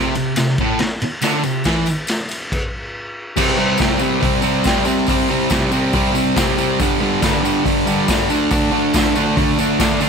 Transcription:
Already playing: distorted electric guitar C3
0.15 distorted electric guitar C3, ride, tambourine
0.36 distorted electric guitar C3, snare, ride, tambourine
0.58 distorted electric guitar A2, kick, ride
0.79 muted distorted electric guitar stroke, snare, ride, tambourine
1.00 muted distorted electric guitar stroke, ride, tambourine
1.22 distorted electric guitar D3, snare, ride, tambourine
1.43 distorted electric guitar C3, ride, tambourine
1.64 distorted electric guitar E3, kick, snare, ride, tambourine
1.86 ride, tambourine
2.07 snare, ride, tambourine
2.29 ride, tambourine
2.52 kick, crash
3.36 distorted electric guitar C3 G3 C4, kick, crash, tambourine
3.57 distorted electric guitar C3 G3 C4, tambourine
3.78 distorted electric guitar C3 G3 C4, kick, snare, open hi-hat, tambourine
3.99 distorted electric guitar C3 G3 C4, tambourine
4.21 distorted electric guitar C3 G3 C4, kick, open hi-hat, tambourine
4.42 distorted electric guitar C3 G3 C4, tambourine
4.64 distorted electric guitar C3 G3 C4, kick, snare, open hi-hat, tambourine
4.85 distorted electric guitar C3 G3 C4, tambourine
5.07 distorted electric guitar C3 G3 C4, kick, open hi-hat, tambourine
5.29 distorted electric guitar C3 G3 C4, tambourine
5.50 distorted electric guitar C3 G3 C4, kick, snare, open hi-hat, tambourine
5.71 distorted electric guitar C3 G3 C4, tambourine
5.93 distorted electric guitar C3 G3 C4, kick, open hi-hat, tambourine
6.14 distorted electric guitar C3 G3 C4, tambourine
6.36 distorted electric guitar C3 G3 C4, kick, snare, open hi-hat, tambourine
6.58 distorted electric guitar C3 G3 C4, tambourine
6.79 distorted electric guitar G2 D3 G3, kick, open hi-hat, tambourine
7.01 distorted electric guitar G2 D3 G3, tambourine
7.22 distorted electric guitar G2 D3 G3, kick, snare, open hi-hat, tambourine
7.43 distorted electric guitar G2 D3 G3, tambourine
7.65 distorted electric guitar G2 D3 G3, kick, open hi-hat, tambourine
7.87 distorted electric guitar G2 D3 G3, tambourine
8.08 distorted electric guitar G2 D3 G3, kick, snare, open hi-hat, tambourine
8.29 distorted electric guitar D3 A3 D4, tambourine
8.51 distorted electric guitar D3 A3 D4, kick, open hi-hat, tambourine
8.71 distorted electric guitar D3 A3 D4, tambourine
8.94 distorted electric guitar D3 A3 D4, kick, snare, open hi-hat, tambourine
9.15 distorted electric guitar D3 A3 D4, tambourine
9.37 distorted electric guitar D3 A3 D4, kick, open hi-hat
9.59 distorted electric guitar D3 A3 D4, tambourine
9.79 distorted electric guitar D3 A3 D4, kick, snare, open hi-hat, tambourine
10.00 distorted electric guitar D3 A3 D4, tambourine

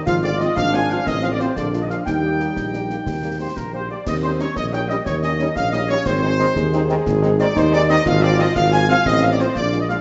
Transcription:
0.06 tuba G#1, euphonium F3, trombone section F4, woodwind section F5, trumpet section F5, concert bass drum, snare, crash
0.22 euphonium D3, french horn section F3 C4 F4, woodwind section D5, trumpet section D5
0.39 euphonium D#3, french horn section F3 C4 F4, woodwind section D#5, trumpet section D#5, snare
0.56 tuba G#1, euphonium F3, trombone section D4, woodwind section F5, trumpet section F5, concert bass drum, snare
0.73 french horn section F3 C4 F4, euphonium G#3, woodwind section G#5, trumpet section G#5, snare
0.90 euphonium F3, french horn section F3 C4 F4, woodwind section F5, trumpet section F5, snare
1.06 tuba A1, euphonium D#3, trombone section C4, woodwind section D#5, trumpet section D#5, concert bass drum, snare
1.22 euphonium F3, french horn section F3 C4 F4, trumpet section F5, woodwind section F5, snare
1.31 euphonium D3, woodwind section D5, trumpet section D5
1.40 euphonium C3, french horn section F3 C4 F4, woodwind section C5, trumpet section C5, snare
1.56 tuba A#1, euphonium D3, trombone section D4, woodwind section D5, trumpet section D5, concert bass drum, snare
1.73 french horn section G#3 A#3 F4, snare
1.82 euphonium D#3, woodwind section D#5, trumpet section D#5
1.89 euphonium F3, french horn section G#3 A#3 F4, woodwind section F5, trumpet section F5, snare
2.05 tuba D#2, euphonium G3, trombone section D#4, trumpet section G5, woodwind section G5, concert bass drum, snare
2.23 french horn section G3 A#3 G4
2.40 french horn section G3 A#3 G4, snare
2.56 tuba A#1, concert bass drum, snare
2.73 french horn section G3 A#3 G4, snare
2.90 french horn section G3 A#3 G4, snare
3.06 tuba D#2, concert bass drum, snare
3.24 french horn section G3 A#3 G4
3.39 french horn section G3 A#3 G4, trumpet section C5, woodwind section C5
3.56 tuba A#1, trumpet section A#4, woodwind section A#4, concert bass drum, snare
3.73 french horn section G3 A#3 G4, woodwind section C5, trumpet section C5
3.90 french horn section G3 A#3 G4, woodwind section D5, trumpet section D5
4.06 tuba D#2, euphonium C4, woodwind section D#5, trumpet section D#5, concert bass drum, snare, crash
4.23 french horn section G3 C#4 D#4, woodwind section C5, trumpet section C5
4.39 french horn section G3 C#4 D#4, trombone section G3 C#4, trumpet section C#5, woodwind section C#5, snare
4.55 tuba A#1, euphonium A#3, trumpet section D#5, woodwind section D#5, concert bass drum, snare
4.73 french horn section G3 C#4 D#4, woodwind section G5, trumpet section G5, snare
4.89 french horn section G3 C#4 D#4, trombone section G3 C#4, trumpet section D#5, woodwind section D#5, snare
5.06 tuba D#2, woodwind section C#5, trumpet section C#5, concert bass drum, snare
5.22 french horn section G3 C#4 D#4, trumpet section D#5, woodwind section D#5, snare
5.39 trombone section G3 C#4, french horn section G3 C#4 D#4, snare
5.55 tuba A#1, euphonium C#4, woodwind section F5, trumpet section F5, concert bass drum, snare
5.72 french horn section G3 C#4 D#4, woodwind section D#5, trumpet section D#5, snare
5.89 trombone section G3 C#4, french horn section G3 C#4 D#4, woodwind section C#5, trumpet section C#5, snare
6.06 tuba G#1, euphonium C4, trumpet section C5, woodwind section C5, concert bass drum, snare, crash
6.23 french horn section G#3 C4 D#4
6.39 trombone section D#3 C4, french horn section G#3 C4 D#4, snare
6.55 tuba D#2, euphonium G#4, concert bass drum, snare
6.73 french horn section G#3 C4 D#4, snare
6.89 trombone section D#3 C4, french horn section G#3 C4 D#4, snare
7.06 tuba G#1, concert bass drum, snare
7.23 french horn section G#3 C4 D#4, snare
7.39 trombone section D#3 C4, french horn section G#3 C4 D#4, trumpet section D5, woodwind section D5, snare
7.56 tuba D#2, euphonium D#4, woodwind section C5, trumpet section C5, concert bass drum, snare
7.72 french horn section G#3 C4 D#4, trumpet section D5, woodwind section D5, snare
7.89 trombone section D#3 C4, french horn section G#3 C4 D#4, trumpet section D#5, woodwind section D#5, snare
8.05 tuba G#1, euphonium F4, trumpet section F5, woodwind section F5, concert bass drum, snare, crash
8.22 french horn section F3 C4 F4, trumpet section D5, woodwind section D5
8.38 trombone section F3 C4, french horn section F3 C4 F4, trumpet section D#5, woodwind section D#5, snare
8.55 tuba G#1, trumpet section F5, woodwind section F5, concert bass drum, snare
8.72 french horn section F3 C4 F4, trumpet section G#5, woodwind section G#5, snare
8.88 french horn section F3 C4 F4, trombone section F3 C4, trumpet section F5, woodwind section F5, snare
9.06 tuba A1, euphonium C4, trumpet section D#5, woodwind section D#5, concert bass drum, snare
9.22 french horn section F3 C4 F4, woodwind section F5, trumpet section F5, snare
9.32 woodwind section D5, trumpet section D5
9.38 french horn section F3 C4 F4, trombone section F3 C4, trumpet section C5, woodwind section C5, snare
9.55 tuba A#1, euphonium D4, woodwind section D5, trumpet section D5, concert bass drum, snare
9.72 french horn section G#3 A#3 F4, snare
9.81 trumpet section D#5, woodwind section D#5
9.89 trombone section G#3 A#3, french horn section G#3 A#3 F4, woodwind section F5, trumpet section F5, snare

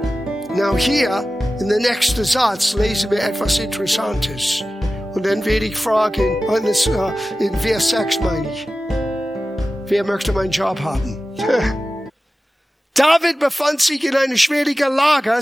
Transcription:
Already playing: steel-string acoustic guitar B3 G4
0.02 steel-string acoustic guitar E2 E4, kick
0.26 steel-string acoustic guitar D4
0.49 steel-string acoustic guitar G3 E4
0.72 steel-string acoustic guitar E3 B3, kick
1.19 steel-string acoustic guitar G3
1.41 steel-string acoustic guitar B2, kick
2.08 steel-string acoustic guitar E3, kick
2.55 steel-string acoustic guitar G3
2.77 steel-string acoustic guitar E2 G3, kick
3.22 steel-string acoustic guitar D4
3.45 steel-string acoustic guitar E3, kick
3.92 steel-string acoustic guitar A4
4.14 steel-string acoustic guitar B2, kick
4.60 steel-string acoustic guitar G3
4.82 steel-string acoustic guitar E3, kick
5.29 steel-string acoustic guitar D4
5.50 steel-string acoustic guitar E3 D4, kick
5.96 steel-string acoustic guitar G4
6.18 steel-string acoustic guitar B3 B4, kick
6.41 steel-string acoustic guitar A4
6.63 steel-string acoustic guitar G4 B4
6.85 steel-string acoustic guitar B2 A4, kick
7.08 steel-string acoustic guitar G4
7.30 steel-string acoustic guitar D4 A4
7.53 steel-string acoustic guitar B3 G4, kick
7.77 steel-string acoustic guitar E4
7.99 steel-string acoustic guitar G4
8.20 steel-string acoustic guitar A2 E4, kick
8.45 steel-string acoustic guitar D4
8.67 steel-string acoustic guitar E4
8.89 steel-string acoustic guitar E3 C4, kick
9.35 steel-string acoustic guitar G3
9.58 steel-string acoustic guitar E2, kick
10.03 steel-string acoustic guitar G3
10.25 steel-string acoustic guitar E3, kick
10.73 steel-string acoustic guitar G3
10.95 steel-string acoustic guitar A2, kick
11.39 steel-string acoustic guitar E4 A4
11.62 steel-string acoustic guitar A3, kick
12.06 steel-string acoustic guitar E4

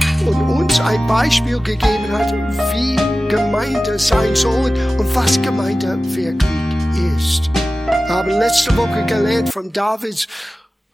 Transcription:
Already playing: upright bass D#2, steel-string acoustic guitar D#3 A#3 D#4 G4
0.31 bass clarinet C4, closed hi-hat
0.69 upright bass A#1, steel-string acoustic guitar D#3 A#3 D#4 G4, bass clarinet A#3, snare, closed hi-hat
1.09 closed hi-hat
1.46 closed hi-hat
1.83 upright bass C#2, steel-string acoustic guitar C#3 F3 G#3 C#4 G#4, upright piano G#5, kick, closed hi-hat
2.19 upright piano F5, closed hi-hat
2.59 upright piano D#5, closed hi-hat
2.97 upright bass G#1, steel-string acoustic guitar C#3 F3 G#3 C#4 G#4, upright piano D#5, snare, closed hi-hat
3.36 upright piano F5, closed hi-hat
3.75 upright piano D#5, closed hi-hat
4.11 upright bass C2, steel-string acoustic guitar C3 F3 C4 F4 G4, upright piano G4 C5, kick, closed hi-hat
4.51 closed hi-hat
4.89 closed hi-hat
5.26 upright bass G2, steel-string acoustic guitar C3 F3 C4 F4 G4, snare, closed hi-hat
5.65 closed hi-hat
6.03 closed hi-hat
6.40 upright bass D#2, steel-string acoustic guitar D#3 A#3 D#4 G4, kick, closed hi-hat
6.79 closed hi-hat
7.18 closed hi-hat
7.54 upright bass A#1, steel-string acoustic guitar D#3 A#3 D#4 G4, snare, closed hi-hat
7.88 upright piano E5
7.92 upright piano F5, closed hi-hat
8.32 closed hi-hat
8.69 steel-string acoustic guitar F2 C3 D#3 G#3 C4 F4, upright bass F2, kick, closed hi-hat
9.08 closed hi-hat
9.47 closed hi-hat

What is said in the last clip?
und uns ein Beispiel gegeben hat, wie Gemeinde sein soll und was Gemeinde wirklich ist. Wir haben letzte Woche gelernt von Davids